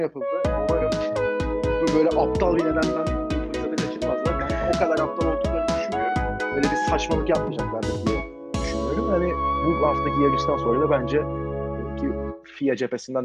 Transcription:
0.21 analog synth lead C#5
0.44 analog synth bass G#1, french horn section G#3 B3 D#4, analog polysynth D#4 G#4 B4, analog synth lead D#5, kick, closed hi-hat
0.56 analog synth bass G#1
0.68 analog polysynth D#4 G#4 B4, analog synth lead D#5, kick, closed hi-hat
0.80 analog synth bass G#1
0.92 analog synth bass G#1, analog polysynth D#4 G#4 B4, snare, closed hi-hat
1.15 analog synth bass G#1, analog polysynth D#4 G#4 B4, analog synth lead B4, closed hi-hat
1.40 analog synth bass G#1, analog polysynth D#4 G#4 B4, kick, closed hi-hat
1.63 analog synth bass G#1, analog polysynth D#4 G#4 B4, analog synth lead B4, kick, closed hi-hat
1.87 analog synth bass G#1, analog polysynth D#4 G#4 B4, snare, closed hi-hat
2.04 analog synth lead B4
2.11 analog synth bass B1, french horn section A3, analog polysynth D#4 F#4 B4, analog synth lead A4, closed hi-hat
2.35 kick, closed hi-hat
2.47 analog synth bass B1
2.58 analog polysynth D#4 F#4 B4, analog synth lead E5, closed hi-hat
2.71 analog synth bass B1
2.82 analog synth bass B1, analog polysynth D#4 F#4 B4, analog synth lead D#5, snare, closed hi-hat
3.07 analog synth bass B1, analog polysynth D#4 F#4 B4, kick, closed hi-hat
3.30 analog synth bass B1, analog polysynth D#4 F#4 B4, kick, closed hi-hat
3.54 analog synth bass B1, analog polysynth D#4 F#4 B4, closed hi-hat
3.78 analog synth bass B1, analog polysynth D#4 F#4 B4, snare, closed hi-hat
4.02 analog synth bass B1, analog polysynth D#4 F#4 B4, analog synth lead D#5, closed hi-hat
4.25 analog synth bass C#2, french horn section C#3 G#3 E4, analog polysynth E4 G#4 C#5, analog synth lead E5, kick, closed hi-hat
4.37 analog synth bass C#2
4.49 analog polysynth E4 G#4 C#5, analog synth lead E5, kick, closed hi-hat
4.61 analog synth bass C#2
4.73 analog synth bass C#2, analog polysynth E4 G#4 E5, snare, closed hi-hat
4.97 analog synth bass C#2, analog polysynth E4 G#4 B4, analog synth lead C#5, closed hi-hat
5.21 analog synth bass C#2, analog polysynth E4 G#4 C#5, kick, closed hi-hat
5.44 analog synth bass C#2, analog polysynth E4 G#4 C#5, analog synth lead E5, kick, closed hi-hat
5.68 analog synth bass C#2, analog polysynth E4 G#4 B4, snare, closed hi-hat
5.92 analog synth bass F#1, analog polysynth E4 G#4 C#5, analog synth lead F#5, closed hi-hat
6.16 analog synth bass G#1, french horn section D#4 F#4 B4, analog polysynth D#4 G#4 B4, kick, closed hi-hat
6.28 analog synth bass G#1
6.40 analog polysynth D#4 G#4 B4, analog synth lead F#5, closed hi-hat
6.52 analog synth bass G#1
6.63 analog synth bass G#1, analog polysynth D#4 G#4 B4, analog synth lead G#5, snare, closed hi-hat
6.87 analog synth bass G#1, analog polysynth D#4 G#4 B4, kick, closed hi-hat
7.11 analog synth bass G#1, analog polysynth D#4 G#4 C#5, kick, closed hi-hat, high tom
7.35 analog synth bass G#1, analog polysynth D#4 G#4 B4, closed hi-hat, mid tom
7.47 mid tom
7.59 analog synth bass G#1, analog polysynth D#4 G#4 B4, closed hi-hat, mid tom
7.83 analog synth bass B1, analog polysynth D#4 G#4 B4, floor tom, open hi-hat
7.95 floor tom
8.06 analog synth bass C#2, french horn section C#3 C#4 E4 B4, analog polysynth E4 G#4 C#5, analog synth lead C#6, kick, snare
8.54 analog synth bass C#2, analog polysynth E4 G#4 C#5, analog synth lead C#6, kick, crash

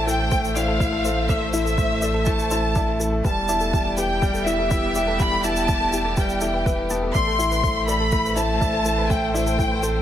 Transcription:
Already playing: sub bass A1, string section A2 A3 G4 C5, upright piano A3 E4
0.07 synth arpeggio sound E4, upright piano A4, violin section G5, shaker
0.19 synth arpeggio sound A4
0.31 upright piano A3, synth arpeggio sound C5, kick, shaker
0.45 shaker
0.56 upright piano E4, synth arpeggio sound D5, violin section F5, shaker
0.68 synth arpeggio sound A4
0.80 synth arpeggio sound E4, upright piano E4, kick, shaker
0.93 synth arpeggio sound A4
1.05 upright piano A4, synth arpeggio sound C5, shaker
1.29 upright piano A3, synth arpeggio sound D5, violin section E5, kick, shaker
1.41 synth arpeggio sound A4
1.53 upright piano E4, synth arpeggio sound E4, violin section E5, shaker
1.65 synth arpeggio sound A4, shaker
1.78 upright piano A3, synth arpeggio sound C5, kick, shaker
2.02 upright piano A4, synth arpeggio sound D5, shaker
2.14 synth arpeggio sound A4
2.26 upright piano A3, synth arpeggio sound E4, violin section A5, kick, shaker
2.39 synth arpeggio sound A4, shaker
2.51 upright piano E4, synth arpeggio sound C5, shaker
2.75 upright piano E4, synth arpeggio sound D5, kick, shaker
2.88 synth arpeggio sound A4
3.00 synth arpeggio sound E4, upright piano A4, shaker
3.12 synth arpeggio sound A4
3.24 sub bass E1, string section E3, upright piano G3, synth arpeggio sound B4, violin section A5, kick, shaker
3.40 string section B3
3.49 upright piano E4, synth arpeggio sound D5, shaker
3.60 synth arpeggio sound A4, shaker
3.73 upright piano G3, synth arpeggio sound E4, string section G4, kick, shaker
3.85 synth arpeggio sound A4
3.97 upright piano G4, synth arpeggio sound B4, violin section G5, shaker
4.22 upright piano G3, synth arpeggio sound D5, kick, shaker
4.34 synth arpeggio sound A4, shaker
4.46 upright piano E4, synth arpeggio sound E4, violin section E5, shaker
4.59 synth arpeggio sound A4
4.71 upright piano E4, synth arpeggio sound B4, kick, shaker
4.95 upright piano G4, synth arpeggio sound D5, shaker
5.07 synth arpeggio sound A4
5.19 upright piano G3, synth arpeggio sound E4, violin section B5, kick, shaker
5.32 synth arpeggio sound A4
5.44 upright piano E4, synth arpeggio sound B4, violin section A5, shaker
5.56 shaker
5.68 upright piano G3, synth arpeggio sound D5, kick, shaker
5.80 synth arpeggio sound A4
5.93 synth arpeggio sound E4, upright piano G4, shaker
6.05 synth arpeggio sound A4
6.17 upright piano G3, synth arpeggio sound B4, violin section G5, kick, shaker
6.29 shaker
6.41 upright piano E4, synth arpeggio sound A4, shaker
6.54 synth arpeggio sound B4
6.66 upright piano B4, synth arpeggio sound E5, kick, shaker
6.90 upright piano B3, synth arpeggio sound A5, shaker
7.03 synth arpeggio sound A4
7.14 sub bass A1, upright piano A3, synth arpeggio sound D5, violin section C6, kick, shaker
7.27 synth arpeggio sound A4
7.39 upright piano E4, synth arpeggio sound E4, shaker
7.46 string section A3
7.52 synth arpeggio sound B4, shaker
7.59 string section C5
7.64 upright piano A3, synth arpeggio sound C5, kick, shaker
7.88 upright piano A4, synth arpeggio sound D5, violin section B5, shaker
8.00 synth arpeggio sound A4
8.12 upright piano A3, synth arpeggio sound E4, kick, shaker
8.25 synth arpeggio sound B4, shaker
8.36 upright piano E4, synth arpeggio sound C5, violin section A5, shaker
8.60 upright piano E4, synth arpeggio sound D5, kick, shaker
8.73 synth arpeggio sound A4
8.85 synth arpeggio sound E4, upright piano A4, shaker
8.98 synth arpeggio sound B4
9.10 upright piano A3, synth arpeggio sound C5, violin section G5, kick, shaker
9.34 upright piano E4, synth arpeggio sound D5, violin section G5, shaker
9.47 synth arpeggio sound A4, shaker
9.58 upright piano A3, synth arpeggio sound E4, kick, shaker
9.71 synth arpeggio sound B4
9.83 upright piano A4, synth arpeggio sound C5, shaker

